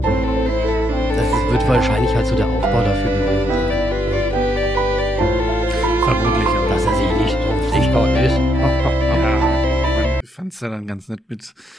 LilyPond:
<<
  \new Staff \with { instrumentName = "Felt piano" } { \time 3/4 \key a \minor \tempo 4 = 70 << { a''4. b''16 g''16 a''4 | f''4 g''4 g''8 b''8 | a''8. b''16 c'''16 d'''16 c'''8 b''4 | a''16 f''16 g''4. a''8 b''8 | } \\ { \tuplet 3/2 { a,8 c''8 a'8 c'8 c''8 a'8 c'8 c''8 a'8 } | \tuplet 3/2 { g,8 d''8 b'8 b8 d''8 b'8 b8 d''8 b'8 } | \tuplet 3/2 { a,8 f''8 a'8 c'8 f''8 a'8 c'8 f''8 a'8 } | \tuplet 3/2 { c,8 d''8 e'8 c'8 d''8 e'8 c'8 d''8 e'8 } | } >> }
  \new Staff \with { instrumentName = "Violin" } { \time 3/4 \key a \minor c''16 a'16 c''16 a'16 c''16 a'16 c''16 a'16 c''16 a'16 c''16 a'16 | b'16 d''16 b'16 d''16 b'16 d''16 b'16 d''16 b'16 d''16 b'16 d''16 | c''16 a'16 c''16 a'16 c''16 a'16 c''16 a'16 c''16 a'16 c''16 a'16 | d''16 c''16 d''16 c''16 d''16 c''16 d''16 c''16 d''16 c''16 d''16 c''16 | }
  \new Staff \with { instrumentName = "Synth pluck" } { \time 3/4 \key a \minor a'16 c''16 c''16 a'16 e''16 a''16 a'16 e''16 c''16 a'16 a''16 c''16 | g'16 b'16 b'16 g'16 d''16 g''16 g'16 d''16 b'16 g'16 g''16 b'16 | f'16 a'16 a'16 f'16 c''16 f''16 f'16 c''16 a'16 f'16 f''16 a'16 | c'16 e'16 e'16 c'16 g'16 c''16 c'16 g'16 e'16 c'16 c''16 e'16 | }
  \new Staff \with { instrumentName = "Cello" } { \time 3/4 \key a \minor c'8 e'8 d'4 c'4 | d'4 e'8 f'8 g'4 | f'2 e'8 d'8 | c'4 e'2 | }
  \new Staff \with { instrumentName = "Sub bass" } { \clef bass \time 3/4 \key a \minor a,,2. | g,,2. | a,,2. | c,2. | }
>>